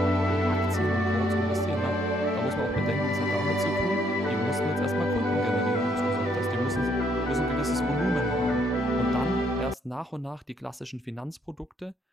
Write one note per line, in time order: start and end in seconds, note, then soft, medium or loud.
0.00 2.72 F#2 medium
0.00 0.71 D3 medium
0.00 0.76 B3 medium
0.00 0.24 D4 medium
0.00 0.76 G4 medium
0.00 0.73 A4 medium
0.00 0.24 B4 medium
0.00 0.76 E5 medium
0.24 0.75 E4 medium
0.24 0.75 A4 medium
0.74 1.75 A3 medium
0.74 1.26 F#4 medium
0.74 1.75 F#4 medium
0.74 1.26 F#4 medium
0.74 1.49 D5 medium
0.74 2.76 D5 medium
1.26 2.75 D4 medium
1.26 1.76 G4 medium
1.76 2.74 A3 medium
1.76 2.25 F#4 medium
1.76 2.75 A4 medium
1.76 2.27 C5 medium
2.25 2.51 G4 medium
2.25 2.51 E5 medium
2.50 2.76 B4 medium
2.50 2.76 G5 medium
2.75 6.72 G2 medium
2.75 4.22 G2 medium
2.75 5.73 G3 medium
2.75 6.75 B3 medium
2.75 3.74 D4 medium
2.75 3.24 G4 medium
2.75 4.25 D5 medium
2.75 4.72 D5 medium
2.75 4.27 B5 loud
3.26 3.76 F#4 medium
3.75 4.76 E4 medium
3.75 4.25 G4 medium
4.24 4.75 A4 medium
4.24 4.76 F#5 medium
4.74 5.77 D4 medium
4.74 5.26 B4 medium
4.74 6.76 B4 medium
4.74 5.77 B4 medium
4.74 5.24 G5 medium
5.25 5.76 A4 medium
5.25 5.77 F#5 medium
5.75 6.76 E3 medium
5.75 6.26 G4 medium
5.75 6.76 G4 medium
5.75 9.71 B4 medium
5.75 6.28 E5 medium
6.26 6.75 F#4 medium
6.26 6.75 D5 medium
6.76 9.74 B1 medium
6.76 8.74 D3 medium
6.76 9.70 B3 medium
6.76 7.75 E4 medium
6.76 7.76 G4 medium
6.76 7.01 B4 medium
6.76 7.02 G5 medium
7.01 7.26 G4 medium
7.01 7.25 E5 medium
7.26 7.52 A4 medium
7.26 7.49 F#5 medium
7.50 7.75 G4 medium
7.50 7.75 E5 medium
7.76 8.75 D4 medium
7.76 8.72 A4 medium
7.76 8.01 A4 medium
7.76 8.00 F#5 medium
7.99 8.25 B4 medium
7.99 8.26 G5 medium
8.24 8.50 A4 medium
8.24 8.51 F#5 medium
8.50 8.74 F#4 medium
8.50 8.73 D5 medium
8.74 9.23 A3 medium
8.74 9.23 G4 medium
8.74 9.72 G4 medium
8.74 9.74 G4 medium
8.74 9.46 E5 medium
9.24 9.74 G3 medium
9.24 9.74 G4 medium